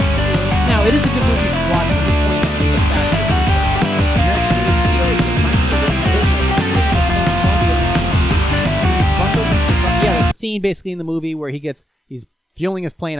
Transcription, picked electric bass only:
0.00 0.14 G1 medium
0.16 0.30 G1 medium
0.34 0.48 G1 medium
0.52 0.66 G1 medium
0.70 0.83 B1 medium
0.87 1.01 G1 medium
1.04 1.18 F#1 medium
1.21 1.35 F1 medium
1.38 1.66 F1 medium
1.72 1.87 F1 medium
1.90 2.05 C#2 medium
2.08 2.36 D2 medium
2.42 2.56 D2 medium
2.60 2.74 D3 medium
2.77 2.88 G1 loud
2.95 3.06 G1 loud
3.12 3.23 G1 medium
3.29 3.40 E2 medium
3.47 3.57 G1 medium
3.65 3.75 G1 medium
3.82 4.03 G2 loud
4.16 4.26 A#1 loud
4.33 4.44 A#1 medium
4.50 4.61 A#1 loud
4.67 4.78 A#1 medium
4.85 4.95 D2 medium
5.03 5.13 A#1 medium
5.20 5.31 A#1 loud
5.36 5.47 D2 medium
5.54 5.65 C2 loud
5.71 5.82 C2 medium
5.89 5.99 C2 loud
6.05 6.16 A2 medium
6.23 6.34 C2 medium
6.40 6.51 C2 medium
6.57 6.79 F#2 medium
6.92 7.03 F1 medium
7.09 7.20 F1 medium
7.27 7.38 F1 medium
7.44 7.55 F1 medium
7.61 7.72 A1 medium
7.79 7.90 F1 medium
7.97 8.07 F1 loud
8.13 8.24 F1 loud
8.31 8.41 G1 loud
8.48 8.59 G1 medium
8.65 8.76 G1 medium
8.82 8.93 E2 medium
8.99 9.10 G1 medium
9.17 9.28 G1 medium
9.34 9.56 A1 medium
9.69 9.79 A#1 loud
9.86 9.96 A#1 loud
10.03 10.14 A#1 medium
10.20 10.31 A#1 medium

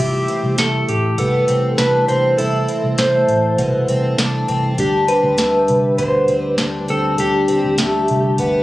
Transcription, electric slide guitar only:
0.00 0.58 G4 medium
0.59 0.90 A4 medium
0.89 1.20 G4 medium
1.19 1.75 A4 medium
1.78 2.08 B4 medium
2.08 2.36 C5 medium
2.38 3.00 A4 medium
2.99 4.15 C5 medium
4.80 5.10 G4 medium
5.08 5.98 B4 medium
5.98 6.38 C5 medium
6.38 6.54 B4 medium
6.90 7.17 A4 medium
7.20 8.35 G4 medium

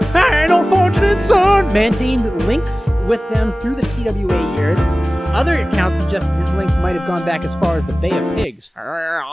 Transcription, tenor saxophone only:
0.01 0.75 A3 loud
0.96 1.45 E4 loud
1.44 1.93 D4 loud
1.92 2.39 A#3 medium
2.39 2.84 A#3 medium
2.87 4.26 A#3 loud
4.78 5.76 C4 loud
5.74 6.02 E4 loud
6.00 6.23 D4 medium
6.22 8.11 C4 loud

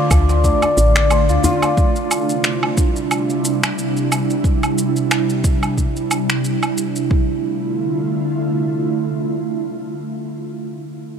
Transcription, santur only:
0.00 2.73 A3 medium
0.00 2.95 C4 medium
0.00 0.44 D4 medium
0.00 1.29 F4 medium
0.00 1.11 C5 medium
0.00 0.95 D5 medium
0.44 4.17 D4 medium
0.96 3.42 D5 medium
1.11 3.75 C5 medium
1.29 1.44 F4 medium
1.44 4.80 F4 medium

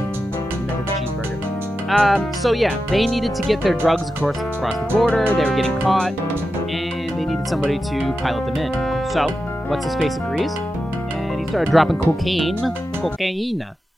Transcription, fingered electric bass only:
0.00 0.29 G2 loud
0.31 0.49 C#2 medium
0.50 1.36 C2 medium
1.41 1.93 G2 loud
1.96 2.82 C#2 medium
2.88 3.39 G#1 loud
3.42 4.29 G1 medium
4.34 4.86 D2 loud
4.89 5.75 C2 medium
5.81 6.15 G2 loud
6.17 6.34 G2 medium
6.36 7.22 F2 medium
7.27 7.78 C2 loud
7.81 8.67 C#2 medium
8.73 9.07 G#1 loud
9.09 9.27 G#1 medium
9.28 10.14 A#1 medium
10.19 10.70 F2 loud
10.74 11.60 C2 medium
11.65 11.99 G2 loud
12.02 12.19 G2 medium
12.20 13.06 F2 medium
13.11 13.17 C2 loud

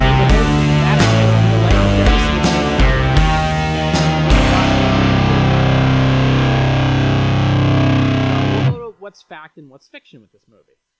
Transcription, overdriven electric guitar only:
0.00 0.29 C3 loud
0.29 0.98 D3 loud
0.99 1.69 A2 loud
1.70 2.05 G2 loud
2.07 2.78 D3 loud
2.80 3.15 C3 loud
3.16 4.30 D#3 loud
4.28 8.60 C2 loud
4.28 8.62 G2 loud
4.32 8.64 C3 loud

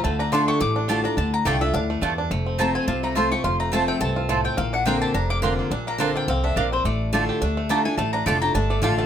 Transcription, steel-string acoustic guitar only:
0.05 0.31 D3 medium
0.32 0.59 D3 loud
0.32 0.60 A3 loud
0.32 0.60 D4 medium
0.32 0.61 F4 loud
0.61 1.15 A2 loud
0.89 1.04 D3 loud
0.89 1.04 A3 loud
0.89 1.05 D4 loud
0.89 1.03 F4 loud
1.05 1.18 D4 medium
1.05 1.17 F4 medium
1.18 1.44 D3 medium
1.45 1.61 D3 loud
1.45 1.61 A3 loud
1.45 1.61 D4 loud
1.45 1.60 F4 loud
1.61 1.75 D4 soft
1.61 1.74 F4 medium
1.74 2.01 A2 loud
2.03 2.30 G2 medium
2.31 2.85 F2 medium
2.59 2.86 F3 loud
2.59 2.87 A3 loud
2.59 2.87 C4 loud
2.59 2.87 F4 loud
2.88 3.42 C3 loud
3.15 3.31 F3 medium
3.15 3.31 A3 medium
3.15 3.32 C4 medium
3.15 3.30 F4 loud
3.31 3.45 C4 soft
3.31 3.44 F4 medium
3.44 3.99 F2 medium
3.72 3.99 F3 medium
3.72 4.00 A3 loud
3.72 4.00 C4 loud
3.72 4.01 F4 loud
4.01 4.28 G2 loud
4.29 4.56 A2 loud
4.58 5.12 A#2 medium
4.86 5.13 D3 loud
4.86 5.14 A#3 loud
4.86 5.14 C4 loud
4.86 5.14 F4 loud
5.14 5.69 F2 loud
5.42 5.70 D3 loud
5.42 5.70 A#3 loud
5.42 5.70 C4 medium
5.42 5.71 F4 medium
5.71 6.26 A#2 medium
5.98 6.26 D3 medium
5.98 6.27 A#3 loud
5.98 6.27 C4 loud
5.98 6.27 F4 loud
6.28 6.55 F2 medium
6.57 6.84 A#2 loud
6.85 7.39 A2 medium
7.13 7.40 D3 loud
7.13 7.40 A3 loud
7.13 7.41 D4 loud
7.13 7.41 F4 loud
7.42 7.69 A3 loud
7.69 7.84 D3 loud
7.69 7.85 A3 loud
7.69 7.85 D4 loud
7.69 7.84 F4 medium
7.85 7.99 D4 medium
7.85 7.98 F4 medium
7.99 8.52 A2 medium
8.26 8.41 D3 loud
8.26 8.42 A3 loud
8.26 8.42 D4 loud
8.26 8.40 F4 loud
8.41 8.55 D4 medium
8.41 8.54 F4 medium
8.55 8.81 A3 loud
8.82 9.06 D3 loud
8.82 9.06 A3 loud
8.82 9.06 D4 medium
8.82 9.06 F4 loud

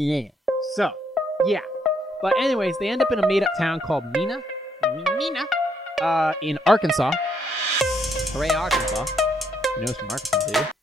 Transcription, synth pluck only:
0.48 1.13 C5 loud
1.17 1.36 D#5 medium
1.40 1.83 C5 medium
1.86 2.29 D#5 medium
2.31 2.96 C5 loud
3.00 3.19 D#5 medium
3.23 3.42 D#5 medium
3.46 4.11 F5 medium
4.15 4.79 C5 loud
4.83 5.03 D#5 medium
5.06 5.49 C#5 medium
5.52 5.95 F5 medium
5.98 6.62 C#5 loud
6.66 6.86 D#5 medium
6.89 7.09 D#5 medium
7.12 7.77 F5 medium
7.81 8.46 C5 loud
8.50 8.69 D#5 medium
8.73 9.16 C5 medium
9.18 9.61 D#5 medium
9.64 10.29 C5 loud
10.33 10.52 D#5 medium
10.56 10.71 D#5 medium

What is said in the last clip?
So, yeah. But anyways, they end up in a made up town called Mina or Mina, uh, in Arkansas. Hooray, Arkansas! You know it's from Arkansas, do you?